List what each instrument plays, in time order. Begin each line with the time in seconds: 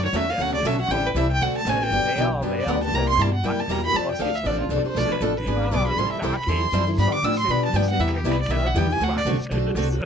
Already playing: upright bass F#2
0.05 violin C#5
0.13 upright bass E2, steel-string acoustic guitar D3 F#3 A3 C#4 F#4 A4, violin E5
0.30 violin F5
0.38 upright bass D2, steel-string acoustic guitar D3 F#3 A3 C#4 F#4 A4, violin F#5
0.55 violin D5
0.63 upright bass B1, steel-string acoustic guitar D3 F#3 A3 C#4 F#4 A4, violin E5
0.79 steel-string acoustic guitar A3 C#4 F#4, violin F#5
0.88 upright bass A1, steel-string acoustic guitar E3 G3 C4 E4 A4, violin G5
1.06 violin B4
1.15 upright bass C2, steel-string acoustic guitar E3 G3 C4 E4 A4, violin E5
1.32 violin G5
1.40 upright bass D2, steel-string acoustic guitar D3 A3 C4 F#4 A4, violin F#5
1.58 violin A5
1.65 upright bass A1, steel-string acoustic guitar D3 A3 C4 F#4 A4, violin G#5
1.81 steel-string acoustic guitar C4 F#4 A4, violin G5
1.91 upright bass G1, steel-string acoustic guitar D3 F#3 B3 D4 G4
2.05 muted upright bass stroke
2.15 upright bass B1, steel-string acoustic guitar D3 F#3 B3 D4 G4
2.41 upright bass F#2, steel-string acoustic guitar D3 F#3 B3 D4 G4
2.59 violin D5
2.66 upright bass D2, steel-string acoustic guitar D3 F#3 B3 D4 G4, violin F#5
2.82 steel-string acoustic guitar B3 D4 G4, violin A5
2.91 upright bass C2, steel-string acoustic guitar C3 G3 A#3 E4 G4, violin A#5
3.09 violin C6
3.17 upright bass G2, steel-string acoustic guitar C3 G3 A#3 E4 G4, violin A5
3.34 violin F#5
3.43 upright bass F#2, steel-string acoustic guitar C3 G3 A#3 E4 G4, violin G5
3.60 violin A5
3.68 upright bass E2, steel-string acoustic guitar C3 G3 A#3 E4 G4, violin A#5
3.84 steel-string acoustic guitar A#3 E4 G4, violin B5
3.94 upright bass F2, steel-string acoustic guitar F3 C4 D4 A4, violin A5
4.11 violin G5
4.19 upright bass D2, steel-string acoustic guitar F3 C4 D4 A4, violin F5
4.35 violin E5
4.44 upright bass A1, steel-string acoustic guitar F3 C4 D4 A4, violin D5
4.61 violin F4
4.69 upright bass C2, steel-string acoustic guitar F3 C4 D4 A4, violin A4
4.83 steel-string acoustic guitar C4 D4 A4, violin C5, muted upright bass stroke
4.95 upright bass B1, steel-string acoustic guitar B2 F3 A3 D4 A4 B4, violin D5
5.09 violin B4, muted upright bass stroke
5.20 upright bass A1, steel-string acoustic guitar B2 F3 A3 D4 A4 B4, violin A4
5.37 violin B4
5.46 upright bass G#1, steel-string acoustic guitar E3 B3 D4 G#4 B4
5.71 upright bass B1, steel-string acoustic guitar E3 B3 D4 G#4 B4, violin D6
5.86 steel-string acoustic guitar B3 D4 G#4, violin B5
5.96 upright bass A1, steel-string acoustic guitar E3 G3 C4 E4 A4, violin C6
6.12 violin E5, muted upright bass stroke
6.22 upright bass C2, steel-string acoustic guitar E3 G3 C4 E4 A4, violin G5
6.37 violin B5, muted upright bass stroke
6.47 upright bass E2, steel-string acoustic guitar E3 G3 C4 E4 A4, violin C6
6.72 upright bass F#2, steel-string acoustic guitar E3 G3 C4 E4 A4
6.87 steel-string acoustic guitar C4 E4 A4
6.98 upright bass G2, steel-string acoustic guitar D3 F3 B3 D4 G4, violin B5
7.14 violin D6
7.22 upright bass A2, steel-string acoustic guitar D3 F3 B3 D4 G4, violin E6
7.39 violin C6
7.48 upright bass B2, steel-string acoustic guitar D3 F3 B3 D4 G4, violin B5
7.65 violin A5
7.73 upright bass G2, steel-string acoustic guitar D3 F3 B3 D4 G4, violin G5
7.88 steel-string acoustic guitar B3 D4 G4, violin F#5
7.99 upright bass E2, steel-string acoustic guitar C3 G3 B3 E4 G4, violin E5
8.16 violin G4
8.24 upright bass C2, steel-string acoustic guitar C3 G3 B3 E4 G4, violin B4
8.41 violin D5
8.49 upright bass B1, steel-string acoustic guitar C3 G3 B3 E4 G4, violin E5
8.67 violin F#5
8.75 upright bass E2, steel-string acoustic guitar C3 G3 B3 E4 G4, violin G5
8.90 steel-string acoustic guitar B3 E4 G4, violin G#5
9.00 upright bass D2, steel-string acoustic guitar D3 A3 C4 F#4 A4, violin F#5
9.17 violin D5
9.25 upright bass C2, steel-string acoustic guitar D3 A3 C4 F#4 A4
9.40 muted upright bass stroke
9.51 upright bass B1, steel-string acoustic guitar D3 A3 C4 F#4 A4
9.75 upright bass C2, steel-string acoustic guitar D3 A3 C4 F#4 A4
9.91 steel-string acoustic guitar C4 F#4 A4